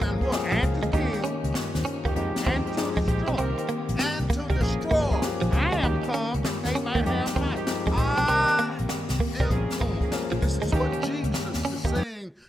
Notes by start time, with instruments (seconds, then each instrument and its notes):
Already playing: tine electric piano A#3 C#4 G#4
0.00 fingered electric bass G#1, tine electric piano F3 A#3 C#4 G#4 A#5, clean electric guitar A#3, kick, closed hi-hat
0.21 horn section A#3 C#4 G#4, tine electric piano G#5, kick, closed hi-hat
0.32 tine electric piano F3 A#3 C#4 G#4 G5, snare
0.52 fingered electric bass A#1, clean electric guitar F3, closed hi-hat
0.63 fingered electric bass C#2, tine electric piano F5, muted clean electric guitar stroke, kick, closed hi-hat
0.83 fingered electric bass D2, clean electric guitar G#3, closed hi-hat
0.93 fingered electric bass D#2, tine electric piano D#3 A#3 C#4 F#4, horn section C#4 D#4 G4, clean electric guitar D#4, kick, closed hi-hat
1.01 tine electric piano G4
1.13 muted clean electric guitar stroke, closed hi-hat
1.24 clean electric guitar C#4, closed hi-hat
1.44 fingered electric bass C#2, tine electric piano G4 D#5, closed hi-hat
1.54 tine electric piano F4 C#5, muted clean electric guitar stroke, snare
1.75 fingered electric bass D#2, tine electric piano D#4 C5, snare, closed hi-hat
1.85 clean electric guitar C#4, tine electric piano C#4 A#4, closed hi-hat
2.05 fingered electric bass D#2, clean electric guitar A#3, tine electric piano A#3 G4, horn section C#4 D#4 G4, kick, closed hi-hat
2.15 fingered electric bass F2, tine electric piano F3 G#3 D#4 G4, horn section G#3 D#4 G4, closed hi-hat
2.36 muted fingered electric bass stroke, snare, closed hi-hat
2.46 fingered electric bass D#2, tine electric piano F3 G#3 D#4 G4, clean electric guitar C4, kick, closed hi-hat
2.66 horn section G#3 D#4 G4, closed hi-hat
2.77 tine electric piano F3 G#3 D#4 G#4, snare
2.97 fingered electric bass F2, clean electric guitar G#3, kick, closed hi-hat
3.08 fingered electric bass A#1, horn section G#3 D#4 G4, muted clean electric guitar stroke, kick, closed hi-hat
3.28 fingered electric bass B1, clean electric guitar C4, closed hi-hat
3.38 fingered electric bass C2, tine electric piano D3 A#3 C4 G4, horn section C4 D#4 A#4, clean electric guitar C4, closed hi-hat
3.45 tine electric piano D#3
3.58 muted clean electric guitar stroke, closed hi-hat
3.69 clean electric guitar A#3, closed hi-hat
3.89 fingered electric bass A#1, closed hi-hat
3.99 muted clean electric guitar stroke, muted fingered electric bass stroke, snare
4.19 fingered electric bass C2, closed hi-hat
4.30 clean electric guitar A#3, kick, closed hi-hat
4.50 fingered electric bass C2, clean electric guitar G3, horn section C4 D#4 A#4, kick, closed hi-hat
4.61 fingered electric bass A#1, tine electric piano F3 A#3 C#4 G#4, horn section A#3 C#4 G#4, kick, closed hi-hat
4.81 muted fingered electric bass stroke, closed hi-hat
4.91 fingered electric bass G#1, tine electric piano F3 A#3 C#4 G4, clean electric guitar A#3, kick, closed hi-hat
5.11 horn section A#3 C#4 G#4, kick, closed hi-hat
5.22 tine electric piano F3 A#3 C#4 G4, snare
5.41 fingered electric bass A#1, clean electric guitar F3, closed hi-hat
5.52 fingered electric bass C#2, muted clean electric guitar stroke, kick, closed hi-hat
5.72 fingered electric bass D2, clean electric guitar G#3, closed hi-hat
5.83 fingered electric bass D#2, tine electric piano D#3 A#3 C#4 F#4, horn section C#4 D#4 G4, clean electric guitar D#4, kick, closed hi-hat
5.91 tine electric piano G4
6.03 muted clean electric guitar stroke, closed hi-hat
6.14 clean electric guitar C#4, closed hi-hat
6.34 fingered electric bass C#2, closed hi-hat
6.44 tine electric piano F4 C#5, muted clean electric guitar stroke, muted fingered electric bass stroke, snare
6.64 fingered electric bass D#2, tine electric piano C#4 A#4, snare, closed hi-hat
6.75 tine electric piano A#3 G4, clean electric guitar C#4, closed hi-hat
6.95 fingered electric bass D#2, tine electric piano G3 D#4, clean electric guitar A#3, horn section C#4 D#4 G4, kick, closed hi-hat
7.05 fingered electric bass F2, tine electric piano F3 G#3 D#4 G4, horn section G#3 D#4 G4, closed hi-hat
7.26 muted fingered electric bass stroke, snare, closed hi-hat
7.36 fingered electric bass D#2, tine electric piano F3 G#3 D#4 A#4, clean electric guitar C4, kick, closed hi-hat
7.56 horn section G#3 D#4 G4, closed hi-hat
7.67 tine electric piano F3 G#3 D#4 G4, snare
7.87 fingered electric bass F2, clean electric guitar G#3, kick, closed hi-hat
7.97 fingered electric bass A#1, horn section G#3 D#4 G4, muted clean electric guitar stroke, kick, closed hi-hat
8.17 fingered electric bass B1, clean electric guitar C4, closed hi-hat
8.28 fingered electric bass C2, tine electric piano D#3 A#3 C4 G4, horn section C4 D#4 A#4, clean electric guitar C4, closed hi-hat
8.48 muted clean electric guitar stroke, closed hi-hat
8.59 clean electric guitar A#3, closed hi-hat
8.79 fingered electric bass A#1, closed hi-hat
8.89 muted clean electric guitar stroke, snare
9.09 fingered electric bass C2, snare, closed hi-hat
9.20 clean electric guitar A#3, kick, open hi-hat
9.40 fingered electric bass C2, clean electric guitar G3, horn section C4 D#4 A#4, kick, closed hi-hat
9.50 fingered electric bass A#1, tine electric piano F3 A#3 C#4 G#4, horn section A#3 C#4 G#4, kick, closed hi-hat
9.70 muted fingered electric bass stroke, snare, closed hi-hat
9.81 fingered electric bass G#1, tine electric piano F3 A#3 C#4 G#4, clean electric guitar A#3, kick, closed hi-hat
10.00 horn section A#3 C#4 G#4, kick, closed hi-hat
10.12 tine electric piano F3 A#3 C#4 A#4, snare
10.32 fingered electric bass A#1, clean electric guitar F3, closed hi-hat
10.42 fingered electric bass C#2, muted clean electric guitar stroke, kick, closed hi-hat
10.62 fingered electric bass D2, clean electric guitar G#3, closed hi-hat
10.72 fingered electric bass D#2, tine electric piano D#3 A#3 C#4 G4, horn section C#4 D#4 G4, clean electric guitar D#4, kick, closed hi-hat
10.93 muted clean electric guitar stroke, closed hi-hat
11.03 clean electric guitar C#4, closed hi-hat
11.23 fingered electric bass C#2, closed hi-hat
11.34 muted clean electric guitar stroke, snare
11.54 fingered electric bass D#2, snare, closed hi-hat
11.65 clean electric guitar C#4, open hi-hat
11.84 fingered electric bass D#2, clean electric guitar A#3, horn section C#4 D#4 G4, kick, closed hi-hat
11.95 fingered electric bass F2, tine electric piano F3 G#3 D#4 G4, horn section G#3 D#4 G4, closed hi-hat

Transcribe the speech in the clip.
and what? and to kill, and to destroy. And to destroy. I am come that they might have life, I am come. This is what Jesus is saying